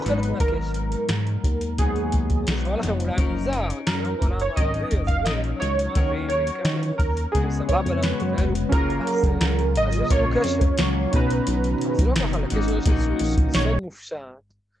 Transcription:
Already playing: F#4 B4
0.05 G#1 F#3 B3 D#4, snare, closed hi-hat
0.10 G#2
0.23 closed hi-hat
0.40 G#1 A#4, kick, closed hi-hat
0.74 closed hi-hat
0.92 closed hi-hat
1.09 G#2, snare, closed hi-hat
1.27 closed hi-hat
1.44 D#2, kick, closed hi-hat
1.61 closed hi-hat
1.78 G#2 F#3 B3 D#4 G#4, kick, closed hi-hat
1.96 closed hi-hat
2.12 kick, closed hi-hat
2.30 kick, closed hi-hat
2.47 B1 G#2 F#3 B3 D#4, snare, closed hi-hat
2.65 closed hi-hat
2.83 F1, snare, closed hi-hat
3.00 closed hi-hat
3.17 F#1 F#3 C#4 D#4 A#4, kick, closed hi-hat
3.51 C#4 D#4 A#4, closed hi-hat
3.70 closed hi-hat
3.87 F#2 A#4, snare, closed hi-hat
4.05 closed hi-hat
4.22 F#1, kick, closed hi-hat
4.40 C#5, closed hi-hat
4.56 G#1 F#3 C#4 D#4 A#4 D#5, kick, closed hi-hat
4.74 closed hi-hat
4.91 F#1, kick, closed hi-hat
5.07 F5, kick, closed hi-hat
5.25 A#1 F#3 C#4 D#4 D#5, snare, closed hi-hat
5.30 A#4
5.44 closed hi-hat
5.60 C#2 C#5, snare, closed hi-hat
5.79 closed hi-hat
5.95 D#2 D#3 C#4 F#4 A#4, kick, closed hi-hat
6.29 F#4 A#4 C#5, closed hi-hat
6.34 C#4
6.47 closed hi-hat
6.65 D#3, snare, closed hi-hat
6.83 closed hi-hat
6.98 D#2 A#4, kick, closed hi-hat
7.17 closed hi-hat
7.32 C#2 C#3 G#3 B3 G#4, kick, closed hi-hat
7.36 F#4
7.69 F2 C#5, kick, closed hi-hat
7.86 F2, closed hi-hat
8.01 C#3 G#3 B3 F#4 B4, snare, closed hi-hat
8.20 F#2, closed hi-hat
8.38 F1, kick, snare, closed hi-hat
8.55 closed hi-hat
8.69 F#1 C#3 F#3 A#3 C#4 F4 G#4 A#4, kick, closed hi-hat
8.74 C#4 F4 A#4
8.90 closed hi-hat
9.07 closed hi-hat
9.23 F#1, kick, closed hi-hat
9.41 C#2, snare, closed hi-hat
9.59 closed hi-hat
9.76 G#1 D#5, closed hi-hat
9.93 closed hi-hat
10.10 A#1 A#3 C#4 F4 C#5, kick, closed hi-hat
10.44 F2, closed hi-hat
10.61 kick, closed hi-hat
10.78 C#2 F#3 A#3 C#4 F4, snare, closed hi-hat
11.11 B1 D#3 C#4 D#4 F#4, kick, closed hi-hat
11.16 B2 B4 A#5
11.30 closed hi-hat
11.47 B1, closed hi-hat
11.64 closed hi-hat
11.81 closed hi-hat
11.99 B1, kick, closed hi-hat
12.16 F#1, snare, closed hi-hat
12.33 closed hi-hat
12.50 G#1 A#3 D#4 F#4, closed hi-hat
12.68 closed hi-hat
12.86 A#1 A#3 D#4 F#4, kick, closed hi-hat
13.19 A#1, closed hi-hat
13.37 kick, closed hi-hat
13.54 B1 C#5, snare, closed hi-hat

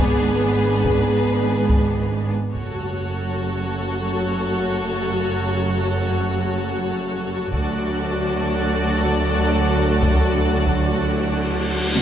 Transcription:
Already playing: G#1 G#2 B3 D4 G#4
0.00 G#4 B4
0.85 taiko
1.70 taiko
2.53 F#1 F#2 C#3 F#3 A3 F#4 A4 C#5, taiko
7.52 D2 D3 F#3 A3 F#4 A4 D5, taiko
10.03 taiko, cymbal swell
10.67 taiko
11.95 taiko high

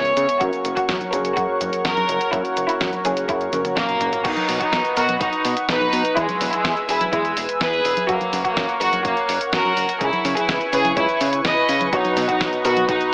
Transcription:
Already playing: C#2 C#3 G#3 B3 C#4 E4 A#4 C#5 E5 G#5 C#6
0.05 closed hi-hat, cabasa
0.17 C#3, closed hi-hat, cabasa
0.29 closed hi-hat, cabasa
0.41 F#2 F#3 A#3 C#4 F#4 A#4 C#5 F#5, kick, closed hi-hat, cabasa
0.53 closed hi-hat, cabasa
0.65 F#1, closed hi-hat, cabasa
0.77 F#4, kick, closed hi-hat, cabasa
0.89 F#2, kick, snare, closed hi-hat, cabasa
1.01 closed hi-hat, high conga, cabasa
1.13 F#1 F#3 A#3 C#4 G#4 A#4, closed hi-hat, cabasa
1.25 closed hi-hat, cabasa
1.37 F#2 F#4, kick, closed hi-hat, cabasa
1.61 F#1, closed hi-hat, high conga, cabasa
1.73 closed hi-hat, cabasa
1.85 F#2 A#4, kick, snare, closed hi-hat, cabasa
1.97 closed hi-hat, high conga, cabasa
2.09 F#1, closed hi-hat, cabasa
2.21 closed hi-hat, cabasa
2.33 F#2 F#3 A#3 C#4 E4 A#4, kick, closed hi-hat, cabasa
2.45 closed hi-hat, cabasa
2.57 F#1, closed hi-hat, cabasa
2.69 E4, closed hi-hat, cabasa
2.81 F#2, kick, snare, closed hi-hat, cabasa
2.93 closed hi-hat, high conga, cabasa
3.05 F#1 F#3 A#3 C#4 G#4, closed hi-hat, cabasa
3.17 closed hi-hat, cabasa
3.29 F#2 E4, kick, closed hi-hat, cabasa
3.41 closed hi-hat, cabasa
3.53 F#1 F#3 A#3 C#4 A#4, closed hi-hat, high tom, high conga, cabasa
3.65 closed hi-hat, high tom, cabasa
3.77 F#2 A#3, kick, snare, closed hi-hat, mid tom, cabasa
3.89 closed hi-hat, mid tom, cabasa
4.01 F#1, closed hi-hat, mid tom, cabasa
4.13 closed hi-hat, mid tom, cabasa
4.25 B1 D#4 F#4 B4 D#5 F#5 C#6, kick, closed hi-hat, crash, cabasa
4.37 closed hi-hat, high conga, cabasa
4.49 B2, open hi-hat, high conga, cabasa
4.61 D#4 F#4, kick, closed hi-hat, cabasa
4.73 B1, kick, snare, closed hi-hat, cabasa
4.85 closed hi-hat, cabasa
4.97 B2 F#4 A#4, open hi-hat, cabasa
5.09 closed hi-hat, high conga, cabasa
5.21 B1 D#4 F#4, kick, closed hi-hat, cabasa
5.33 closed hi-hat, cabasa
5.45 B2, open hi-hat, cabasa
5.57 closed hi-hat, cabasa
5.69 B1 D#4 B4, kick, snare, closed hi-hat, cabasa
5.81 high conga, cabasa
5.93 B2, open hi-hat, cabasa
6.05 closed hi-hat, cabasa
6.17 E2 G#3 E4 E5 G#5 E6, kick, closed hi-hat, cabasa
6.29 closed hi-hat, high conga, cabasa
6.41 E1, open hi-hat, high conga, cabasa
6.53 G#3 E4, closed hi-hat, cabasa
6.65 E2, kick, snare, closed hi-hat, cabasa
6.77 closed hi-hat, cabasa
6.89 E1 E4 G#4, open hi-hat, cabasa
7.01 closed hi-hat, high conga, cabasa
7.13 E2 G#3 E4, kick, closed hi-hat, cabasa
7.25 closed hi-hat, cabasa
7.37 E1, open hi-hat, cabasa
7.49 closed hi-hat, cabasa
7.61 E2 G#4 B4, kick, snare, closed hi-hat, cabasa
7.73 cabasa
7.85 E1, open hi-hat, cabasa
7.97 closed hi-hat, high conga, cabasa
8.09 F#2 A#3 F#4 A#4 C#5 F#5 C#6, kick, closed hi-hat, cabasa
8.21 closed hi-hat, high conga, cabasa
8.33 F#1, open hi-hat, high conga, cabasa
8.45 A#3 F#4, kick, closed hi-hat, cabasa
8.57 F#2, kick, snare, closed hi-hat, cabasa
8.69 closed hi-hat, cabasa
8.81 F#1 F#4 A#4, open hi-hat, cabasa
8.93 closed hi-hat, high conga, cabasa
9.05 F#2 A#3 F#4, kick, closed hi-hat, cabasa
9.17 closed hi-hat, cabasa
9.29 F#1, open hi-hat, cabasa
9.41 closed hi-hat, cabasa
9.53 F#2 F#4 A#4, kick, snare, closed hi-hat, cabasa
9.65 high conga, cabasa
9.77 F#1, open hi-hat, cabasa
9.89 closed hi-hat, cabasa
10.01 C#2 E4 G#4 B4 G#5, kick, closed hi-hat, cabasa
10.13 closed hi-hat, high conga, cabasa
10.25 C#3, open hi-hat, high conga, cabasa
10.37 E4 G#4, closed hi-hat, cabasa
10.49 C#2, kick, snare, closed hi-hat, cabasa
10.61 closed hi-hat, cabasa
10.73 C#3 G#4 B4, open hi-hat, cabasa
10.85 closed hi-hat, high conga, cabasa
10.97 C#2 E4 C#5, kick, closed hi-hat, cabasa
11.09 closed hi-hat, cabasa
11.21 C#3, open hi-hat, cabasa
11.33 closed hi-hat, cabasa
11.45 C#2 B4 D#5, kick, snare, closed hi-hat, cabasa
11.57 cabasa
11.69 C#3, open hi-hat, cabasa
11.81 closed hi-hat, high conga, cabasa
11.93 B1 B2 B3 D#4 F#4 C#5 D#5 F#5, kick, closed hi-hat, cabasa
12.05 closed hi-hat, high conga, cabasa
12.17 B2, open hi-hat, high conga, cabasa
12.29 D#4 F#4, kick, closed hi-hat, cabasa
12.41 B1, kick, snare, closed hi-hat, cabasa
12.53 closed hi-hat, cabasa
12.65 B2 B3 D#4 F#4 A#4 B4, open hi-hat, cabasa
12.77 closed hi-hat, high conga, cabasa
12.89 B1 D#4 F#4, kick, closed hi-hat, cabasa
13.01 closed hi-hat, cabasa

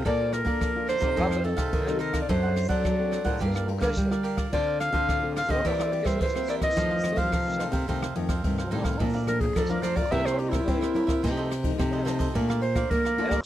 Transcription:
0.05 A#2 A#3 D4 F4 A4 D5 F5 A#5, kick, ride
0.19 D5 F5 A#5
0.33 A#4, muted cavaquinho stroke, cross-stick, ride
0.45 A#3 D4 F4 A4 D5 F5 A#5, kick, ride
0.60 F3 A4 D5 F5 A#5, kick, cross-stick, ride
0.76 D4 F4 A4
0.88 A4 C5 D5 F5 A#5, cross-stick, ride
1.01 C3 C4 D#4 A4 D5 F5 A#5, kick, ride
1.16 F2 F3 D#4 A4 C5 F5, kick, ride
1.30 A4 C5 F5, cross-stick
1.44 C4 D#4 A4, muted cavaquinho stroke, ride
1.56 C3 A4 C5 F5, kick, cross-stick, ride
1.73 C3 D#3, kick, ride
1.87 C4 D#4 A4 C5 F5, cross-stick
1.99 D#4 A4 A#4 C5 F5, ride
2.13 A4 C5 F5, kick, cross-stick, ride
2.22 D5
2.29 F#2 F#3 C4 D4 A4 C5 F#5, kick, ride
2.43 A4 C5 F#5
2.56 muted cavaquinho stroke, cross-stick, ride
2.69 F#3 C4 D4 A4 C5 D5 F#5, kick, ride
2.83 F#3 D4 A4 C5 F#5, kick, cross-stick, ride
2.98 C4 D4 A4
3.11 D4 A4 C5 F#5, cross-stick, ride
3.24 A2 D4 F4 A4 A#4 C5 F#5, kick, ride
3.40 G2 G3 G4 A#4 D5 F5, kick, ride
3.55 A#4 D5 F5, cross-stick
3.67 D4 F4 A#4, muted cavaquinho stroke, ride
3.81 D3 A#4 D5 F5, kick, cross-stick, ride
3.96 D3 G3, kick, ride
4.10 D4 F4 A#4 D5 F5, cross-stick
4.23 G4 A#4 D5 F5, ride
4.37 A#4 D5 F5, kick, cross-stick, ride
4.52 D3 C4 D4 F4 A4 C5 D5 F5, kick, ride
4.67 A4 C5 F5
4.80 F5, muted cavaquinho stroke, cross-stick, ride
4.92 D3 C4 F4 A4 C5 F5, kick, ride
5.08 A2 D4 A4 C5 F5, kick, cross-stick, ride
5.23 C4 F4 A4
5.36 D4 A4 C5 F5, cross-stick, ride
5.48 D3 A#3 C4 G4 A4 C5 D#5 F5, kick, ride
5.65 E3 E4 A#4 C5 D5 E5, kick, ride
5.79 A#4 C5 E5, cross-stick
5.92 A#3 C4 G4, muted cavaquinho stroke, ride
6.04 G3 A#4 C5 E5, kick, cross-stick, ride
6.21 E3 C5, kick, ride
6.35 A#3 C4 G4 A#4 C5 E5, cross-stick
6.48 E4 A#4 C5 D5 E5, ride
6.61 A#4 C5 D#5 E5, kick, cross-stick, ride
6.76 F2 D#3 F3 A3 C4 D#4 A4 C5 F5, kick, ride
6.91 A4 C5 F5
7.04 D#3 A3 C4, muted cavaquinho stroke, cross-stick, ride
7.16 F3 A4 C5 F5, kick, ride
7.32 C3 D#4 A4 C5 F5, kick, cross-stick, ride
7.47 D#3 A3 C4
7.59 D#4 A4 C5 F5, cross-stick, ride
7.72 C3 A4 C5 F5, kick, ride
7.88 F2 C3 D#3 A3 C4 D#4 A4 C5 F5, kick, ride
8.02 A4 C5 F5, cross-stick
8.15 F2 D#3 A3 C4, muted cavaquinho stroke, ride
8.29 A4 C5 F5, kick, cross-stick, ride
8.44 G2 C3 D#3 A3 C4, kick, ride
8.58 A4 C5 F5, cross-stick
8.71 A2 D#3 A3 C4 D#4 A4 C5 F5, ride
8.84 A4 C5 F5, kick, cross-stick, ride
8.99 A#2 F3 A3 D4 A4 D5 F5 A#5, kick, ride
9.14 F3 A3 D4 D5 F5 A#5
9.26 F3 A3 D4 A#4, muted cavaquinho stroke, cross-stick, ride
9.41 G#4, kick, ride
9.55 F2 F3 A4 D5 F5 A#5, kick, cross-stick, ride
9.69 F3 A3 D4 A#4 D5 F5 A#5
9.82 F3 A3 D4 A4 C5 D5 F5 A#5, cross-stick, ride
9.96 D5 F5 A#5, kick, ride
10.11 C3 G3 A#3 E4 A#4 C5 E5, kick, ride
10.25 A#4 C5 E5, cross-stick
10.38 G4, muted cavaquinho stroke, ride
10.49 E4 C5 E5, kick, cross-stick, ride
10.53 A#4
10.59 E4
10.67 G2 G3 A#3 C4 E4, kick, ride
10.81 A#4 C5 E5, cross-stick
10.94 G3 A#3 E4 A#4 C5 E5, ride
11.07 A#4 C5 E5, kick, cross-stick, ride
11.23 C3 F3 A3 D#4 F4 A4 C5 D#5, kick, ride
11.37 A4 C5 D#5
11.50 muted cavaquinho stroke, cross-stick, ride
11.63 F3 A3 D#4, kick, ride
11.78 C3 F4 A4 C5 D#5, kick, cross-stick, ride
11.93 A4 C5 D#5
12.05 F3 A3 D#4 F4 A4 C5 D#5, cross-stick, ride
12.19 A4 C5 D#5, kick, ride
12.34 A#2 A3 D4 F4 A4 D5 F5 A#5, kick, ride
12.49 D5 F5 A#5, cross-stick
12.61 C5, muted cavaquinho stroke, ride
12.75 A3 D4 F4 D5 F5 A#5, kick, cross-stick, ride
12.90 F3 A#3 A#4, kick, ride
13.05 D5 F5 A#5, cross-stick
13.18 A3 D4 F4 A4 D5 F5 A#5, ride
13.31 D5 F5 A#5, kick, cross-stick, ride

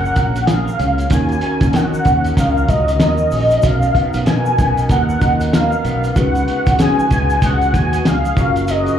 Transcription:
Already playing: F#1 F3 F#3 A#3 C#4 F#4 G#4 A#4 F#5
0.05 shaker
0.16 A#1, kick, closed hi-hat, shaker
0.36 closed hi-hat, shaker
0.46 G#4 F5, snare, closed hi-hat, shaker
0.64 A#4, shaker
0.78 C#2 C#4, closed hi-hat, shaker
0.98 closed hi-hat, shaker
1.09 D#2 D#3 C#4 D#4 F#4 A#4 G#5, kick, closed hi-hat, shaker
1.14 A#4
1.29 closed hi-hat, shaker
1.41 C#4, closed hi-hat
1.61 D#2, kick, closed hi-hat, shaker
1.73 D#3 A#4 F#5, snare, closed hi-hat, shaker
1.94 shaker
2.05 D#2 C#4, kick, closed hi-hat, shaker
2.24 closed hi-hat, shaker
2.37 C#2 A#4 F5, kick, snare, closed hi-hat, shaker
2.57 shaker
2.68 C#2 D#4 D#5, kick, closed hi-hat, shaker
2.88 closed hi-hat, shaker
3.00 D#2 A#4 D#5, snare, closed hi-hat, shaker
3.18 shaker
3.31 A#1 C#4, open hi-hat, shaker
3.51 closed hi-hat, shaker
3.62 B1 B2 B3 C#4 D#4 F#4 F5, kick, closed hi-hat, shaker
3.66 A#4
3.82 closed hi-hat, shaker
3.95 B3, kick, closed hi-hat
4.13 B1, closed hi-hat, shaker
4.26 B2 A#4 G#5, snare, closed hi-hat, shaker
4.46 shaker
4.58 B1 B3, kick, closed hi-hat, shaker
4.77 closed hi-hat, shaker
4.89 D#2 A#4 F#5, kick, closed hi-hat, shaker
5.10 shaker
5.20 D#2 C#4 D#4 F#4 A#4, kick, closed hi-hat, shaker
5.41 closed hi-hat, shaker
5.52 A#4 F5, snare, closed hi-hat, shaker
5.72 shaker
5.84 B1 B3, closed hi-hat, shaker
6.04 closed hi-hat, shaker
6.15 C#2 C#3 G#3 D#4 F#4 G#4 F#5, kick, closed hi-hat, shaker
6.19 B4
6.35 closed hi-hat, shaker
6.48 B3, closed hi-hat
6.66 C#2, kick, closed hi-hat, shaker
6.79 C#3 G#4 G#5, snare, closed hi-hat, shaker
6.99 shaker
7.11 C#2 B3, kick, closed hi-hat, shaker
7.30 closed hi-hat, shaker
7.42 C#2 G#4 F#5, kick, snare, closed hi-hat, shaker
7.62 closed hi-hat, shaker
7.73 D#2 F#4 G#5, kick, closed hi-hat, shaker
7.93 closed hi-hat, shaker
8.05 C#2 G#4 F5, snare, closed hi-hat, shaker
8.25 closed hi-hat, shaker
8.35 F#1 F#3 C#4 F4 G#4 A#4, kick, closed hi-hat, shaker
8.40 A#4
8.56 closed hi-hat, shaker
8.68 F#3 D#5, closed hi-hat, shaker
8.86 closed hi-hat, shaker

